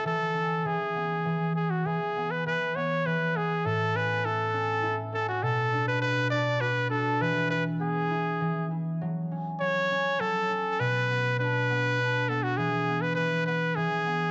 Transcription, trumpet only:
\new Staff \with { instrumentName = "Trumpet" } { \time 3/4 \key e \mixolydian \tempo 4 = 101 a'4 gis'4. gis'16 fis'16 | gis'8. b'16 b'8 cis''8 b'8 gis'8 | a'8 b'8 a'4. a'16 fis'16 | a'8. b'16 b'8 d''8 b'8 a'8 |
b'8 b'8 gis'4. r8 | r4 cis''4 a'4 | b'4 b'4. a'16 fis'16 | gis'8. b'16 b'8 b'8 gis'4 | }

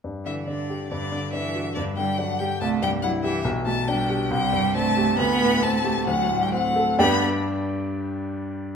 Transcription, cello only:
\new Staff \with { instrumentName = "Cello" } { \clef bass \time 4/4 \key g \major \tempo 4 = 138 r8 e8 d4 d4 e4 | d8 g8 fis8 g8 a8 g8 fis8 e8 | r8 a8 g4 g4 a4 | b4 a4 fis8. g16 fis4 |
b8 r2. r8 | }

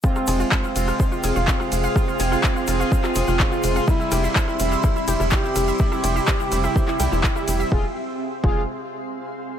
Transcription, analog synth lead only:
\new Staff \with { instrumentName = "Analog synth lead" } { \time 4/4 \key f \minor \tempo 4 = 125 c'4 c'2 c'4~ | c'1 | e'4 e'2 g'4~ | g'1 |
aes'8 r4 aes'8 r2 | }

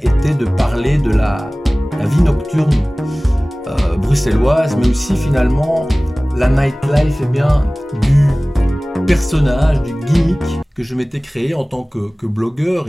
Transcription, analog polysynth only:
\new Staff \with { instrumentName = "Analog polysynth" } { \time 4/4 \key ges \major \tempo 4 = 113 << { r1 | r1 | r1 | r1 |
r2 r8 <des' bes'>16 <f' des''>8 <des' bes'>8 r16 | } \\ { <des' f' aes' bes'>2.~ <des' f' aes' bes'>8 <des' f' ges' bes'>8~ | <des' f' ges' bes'>1 | <ces' ees' ges' bes'>1 | <ees' f' aes' ces''>1 |
<des' f' aes' bes'>2~ <des' f' aes' bes'>8 r4 <des' f' ges' bes'>8 | } >> }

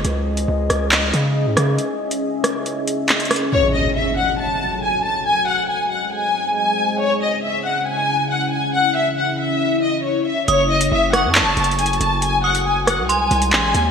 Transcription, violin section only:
\new Staff \with { instrumentName = "Violin section" } { \time 4/4 \key cis \minor \tempo 4 = 138 r1 | r1 | cis''8 dis''8 e''8 fis''8 a''4 gis''8 a''8 | gis''8 fis''8 gis''8 fis''8 gis''4 gis''4 |
cis''8 dis''8 e''8 fis''8 gis''4 fis''8 gis''8 | fis''8 e''8 fis''8 e''4 dis''8 cis''8 e''8 | cis''8 dis''8 e''8 fis''8 a''4 gis''8 a''8 | gis''8 fis''8 gis''8 fis''8 gis''4 gis''4 | }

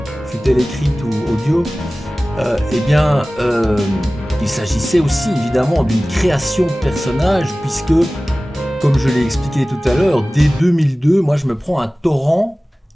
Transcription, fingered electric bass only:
\new Staff \with { instrumentName = "Fingered electric bass" } { \clef bass \time 4/4 \key aes \major \tempo 4 = 113 des,8 r16 des16 r16 des,16 des8 r16 des,16 r16 fes,16 r16 fes,16 ges,,16 g,,16 | aes,,8 r16 aes,16 r16 aes,,16 aes,8 r16 aes,,16 r16 c,16 r16 c,16 ces,16 c,16 | des,8 r16 des16 r16 des,16 des8 r16 des,16 r16 f,16 r16 f,16 aes,,16 g,,16 | aes,,8 r16 aes,16 r16 aes,,16 aes,8. r16 aes,,8 r16 c,16 des,16 c,16 |
des,8 r16 des16 r16 des,16 des8 r8 aes,,8 r8 aes,,8 | }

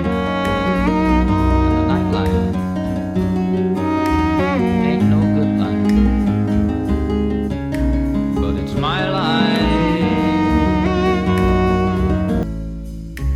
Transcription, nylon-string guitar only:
\new Staff \with { instrumentName = "Nylon-string guitar" } { \time 6/8 \key fis \major \tempo 4. = 48 << { ais16 dis'16 ais8 ais'16 ais16 ais16 dis'16 ais8 ais'16 ais16 | cis'16 dis'16 cis'8 fis'16 cis'16 cis'16 dis'16 cis'8 fis'16 cis'16 | bis16 dis'16 bis8 gis'16 bis16 bis16 dis'16 bis8 gis'16 bis16 | cis'16 dis'16 cis'8 gis'16 cis'16 cis'16 dis'16 cis'4 |
ais16 dis'16 ais8 dis'16 ais16 ais16 dis'16 ais8 dis'16 ais16 | } \\ { fis,8. fis8. fis,8. fis8. | fis,8. fis8. fis,8. fis8. | gis,8. gis8. gis,8. gis8. | cis8. gis8. cis8. gis16 dis16 eis16 |
fis,8. fis8. fis,8. fis8. | } >> }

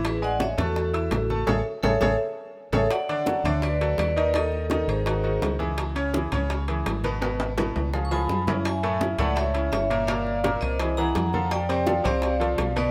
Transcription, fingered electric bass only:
\new Staff \with { instrumentName = "Fingered electric bass" } { \clef bass \time 4/4 \key d \lydian \tempo 4 = 167 a,,4. e,4. a,,4 | a,,8 r8 a,,8 a,,8 r4. a,,8 | r4. d,4. dis,4~ | dis,4. gis,,4. cis,4~ |
cis,4. cis,4. gis,,4~ | gis,,4. cis,4. fis,4~ | fis,4. cis,4. g,,4~ | g,,4. c,4. f,4~ |
f,4. c,4. b,,4 | }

